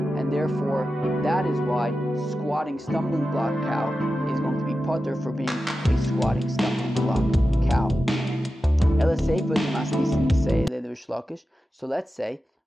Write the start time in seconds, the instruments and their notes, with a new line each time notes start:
Already playing: tine electric piano D3 G3 A3 B3 F#4, analog synth pad G3 F#4 B4
1.03 tine electric piano D3 G3 A3 B3 F#4
2.52 analog synth pad A3 D4 E4 C5
2.88 tine electric piano D3 G3 A3 C4 E4
4.00 tine electric piano D3 G3 A3 C4 E4
5.48 clap
5.68 clap
5.84 tine electric piano C3 G3 A3 B3 E4, kick, closed hi-hat
6.04 closed hi-hat
6.22 analog synth bass A1, closed hi-hat
6.42 closed hi-hat
6.59 snare, closed hi-hat
6.79 closed hi-hat
6.96 tine electric piano C3 G3 A3 B3 E4, closed hi-hat
7.16 analog synth bass A1, closed hi-hat
7.34 analog synth bass A1, kick, closed hi-hat
7.53 closed hi-hat
7.71 kick, closed hi-hat
7.89 analog synth bass E1, closed hi-hat
8.08 snare, closed hi-hat
8.27 closed hi-hat
8.45 closed hi-hat
8.64 analog synth bass D2, closed hi-hat
8.80 tine electric piano D3 G3 A3 C4 E4, kick, closed hi-hat
9.01 closed hi-hat
9.18 analog synth bass D1, closed hi-hat
9.38 closed hi-hat
9.56 snare, closed hi-hat
9.75 closed hi-hat
9.92 tine electric piano D3 G3 A3 C4 E4, closed hi-hat
10.12 analog synth bass D1, closed hi-hat
10.30 kick, closed hi-hat
10.49 analog synth bass A1, closed hi-hat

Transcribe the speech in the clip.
and therefore that is why squatting stumbling block cow is going to be putter for being a squatting stumbling block cow. So let's say